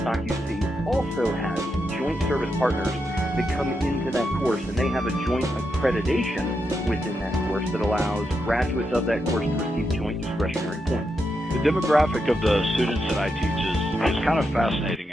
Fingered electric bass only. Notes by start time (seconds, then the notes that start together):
0.15 muted fingered electric bass stroke
0.30 C#2
0.79 A1
1.26 A1
1.58 muted fingered electric bass stroke
1.74 B1
2.07 G#1
2.21 A1
2.71 muted fingered electric bass stroke
2.85 C#2
3.34 A1
3.81 A1
4.14 muted fingered electric bass stroke
4.31 G1
4.63 A#1
4.78 B1
5.27 muted fingered electric bass stroke
5.42 D2
5.91 B1
6.38 B1
6.71 A1
7.20 B1
7.34 B1
7.84 muted fingered electric bass stroke
7.99 D2
8.49 B1
8.95 B1
9.27 E2
9.45 D2
9.77 G#1
9.91 A1
10.40 muted fingered electric bass stroke
11.51 C#2
11.83 muted fingered electric bass stroke
12.00 A1
12.33 G#1
12.47 A1
12.96 muted fingered electric bass stroke
13.12 C#2
13.61 A1
13.93 A2
14.07 A1
14.24 B1
14.40 C#2
14.72 A#1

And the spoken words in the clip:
SOCUC, also has joint service partners that come into that course, and they have a joint accreditation within that course that allows graduates of that course to receive joint discretionary points. The demographic of the students that I teach is, is kind of fascinating,